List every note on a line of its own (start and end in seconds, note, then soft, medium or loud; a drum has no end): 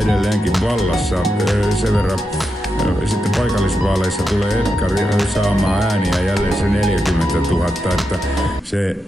0.00 6.81 F#4 medium
0.00 8.59 B4 medium
0.00 7.06 G#5 medium
0.00 8.59 A#5 medium
0.00 closed hi-hat medium
0.08 0.22 G#1 loud
0.08 0.29 F#5 loud
0.08 kick loud
0.23 closed hi-hat medium
0.32 closed hi-hat loud
0.47 0.54 D#2 medium
0.47 closed hi-hat medium
0.55 kick loud
0.55 clap loud
0.70 finger snap soft
0.70 closed hi-hat soft
0.78 1.23 G#1 medium
0.78 closed hi-hat loud
0.93 1.12 F#5 medium
0.93 closed hi-hat medium
0.93 high bongo medium
1.02 kick loud
1.16 closed hi-hat soft
1.24 1.60 G#2 loud
1.24 1.45 F#5 medium
1.24 closed hi-hat loud
1.40 finger snap soft
1.40 closed hi-hat medium
1.48 kick loud
1.48 clap loud
1.63 1.93 G#1 loud
1.63 1.81 A#5 medium
1.63 closed hi-hat medium
1.71 closed hi-hat medium
1.86 closed hi-hat medium
1.94 2.08 G#1 loud
1.94 2.15 A#5 loud
1.94 kick loud
2.09 closed hi-hat medium
2.18 closed hi-hat loud
2.33 2.40 D#2 medium
2.33 closed hi-hat medium
2.41 kick loud
2.41 clap loud
2.56 closed hi-hat soft
2.64 3.10 G#1 medium
2.64 finger snap medium
2.64 closed hi-hat medium
2.79 2.98 A#5 medium
2.79 closed hi-hat medium
2.79 high bongo medium
2.88 kick loud
2.88 high bongo medium
3.11 3.47 G#2 loud
3.11 3.31 A#5 medium
3.11 closed hi-hat loud
3.26 finger snap soft
3.26 closed hi-hat medium
3.34 kick loud
3.34 clap loud
3.49 3.79 G#1 loud
3.49 3.68 C#6 loud
3.49 closed hi-hat medium
3.58 closed hi-hat medium
3.72 closed hi-hat medium
3.81 3.94 G#1 loud
3.81 4.01 B5 loud
3.81 kick loud
3.96 closed hi-hat medium
4.04 closed hi-hat loud
4.19 4.26 D#2 medium
4.19 closed hi-hat medium
4.27 kick loud
4.27 clap loud
4.42 finger snap soft
4.42 closed hi-hat soft
4.50 4.96 G#1 medium
4.50 closed hi-hat medium
4.65 4.84 A#5 loud
4.65 closed hi-hat medium
4.65 high bongo medium
4.74 kick loud
4.89 closed hi-hat soft
4.97 5.33 G#2 loud
4.97 5.18 F#5 medium
4.97 closed hi-hat loud
5.12 finger snap soft
5.12 closed hi-hat medium
5.20 kick loud
5.20 clap loud
5.35 5.65 G#1 loud
5.35 5.54 D#5 medium
5.35 closed hi-hat medium
5.43 closed hi-hat medium
5.58 closed hi-hat medium
5.66 5.80 C#2 loud
5.66 8.59 E4 medium
5.66 5.87 G#5 loud
5.66 kick loud
5.82 closed hi-hat medium
5.90 closed hi-hat loud
6.05 6.12 G#1 medium
6.05 closed hi-hat medium
6.13 kick loud
6.13 clap loud
6.28 8.59 D#5 medium
6.28 closed hi-hat soft
6.36 6.82 C#2 medium
6.36 finger snap medium
6.36 closed hi-hat medium
6.51 6.70 G#5 medium
6.51 closed hi-hat medium
6.51 high bongo medium
6.60 kick loud
6.60 high bongo medium
6.65 8.59 F#5 medium
6.83 7.19 G#1 loud
6.83 7.04 G#5 medium
6.83 closed hi-hat loud
6.98 finger snap soft
6.98 closed hi-hat medium
7.06 kick loud
7.06 clap loud
7.21 7.51 C#2 loud
7.21 7.40 B5 medium
7.21 closed hi-hat medium
7.30 closed hi-hat medium
7.44 closed hi-hat medium
7.53 7.66 C#2 loud
7.53 7.73 B5 loud
7.53 kick loud
7.68 closed hi-hat medium
7.76 closed hi-hat loud
7.91 7.98 G#1 medium
7.91 closed hi-hat medium
7.99 kick loud
7.99 clap loud
8.14 finger snap soft
8.14 closed hi-hat soft
8.22 8.59 C#2 medium
8.22 closed hi-hat medium
8.37 8.56 B5 medium
8.37 closed hi-hat medium
8.37 high bongo medium
8.46 kick loud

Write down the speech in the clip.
edelleenkin vallassa. Sen verran sitten paikallisvaaleissa tulee Edgar saamaan ääniä jälleen se 40 000, että se